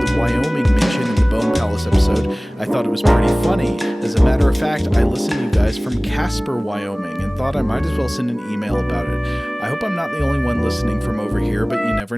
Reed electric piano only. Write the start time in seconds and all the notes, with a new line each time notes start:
Already playing: A3 C#4 D4 F#4 B4
1.39 A3 C#4 D4 F#4
1.44 C#5
1.92 G3 D4 E4 F#4
1.97 B4
2.67 G#3 C4 D4 F4
2.72 A#4
3.04 G#3 C4 D4 F4
3.09 A#4
4.16 G#3 C4 D4 F4
4.21 A#4
4.91 G#3 C4 D4 F4
4.96 G4
6.01 G3 A3
6.06 D4 E4
6.11 A4
7.54 G3 B3 D4 F#4
7.59 A4
8.64 A3 B3
8.69 D4 F#4
8.74 B4
10.53 G3 D4 E4 F#4
10.59 B4
11.29 G#3 C4 D4 F4
11.34 A#4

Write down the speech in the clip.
the Wyoming mention in the Bone Palace episode. I thought it was pretty funny. As a matter of fact, I listened to you guys from Casper, Wyoming, and thought I might as well send an email about it. I hope I'm not the only one listening from over here, but you never